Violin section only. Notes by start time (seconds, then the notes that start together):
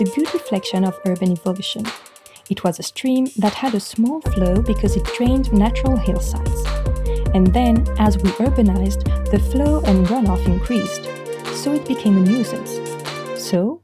Already playing: A#4
0.27 D5
0.46 C5
0.66 A#4
0.86 D5
4.26 D5
4.66 C5
4.86 A#4
5.05 A#4
5.26 C5
5.47 A#4
5.66 C5
5.86 D5
6.06 C5
6.26 A#4
6.67 D5
6.86 C5
7.06 A#4
7.26 D5
7.46 D#5
7.86 C5
8.06 A#4
8.27 A#4
8.46 C5
8.66 A#4
8.86 C5
9.06 D5
9.26 C5
9.46 A#4
9.86 C5
10.16 A#4
10.66 D5
11.06 C5
11.26 A#4
11.45 A#4
11.66 C5
11.86 A#4
12.06 C5
12.26 D5
12.46 C5
12.66 A#4
13.07 D5
13.26 C5
13.46 A#4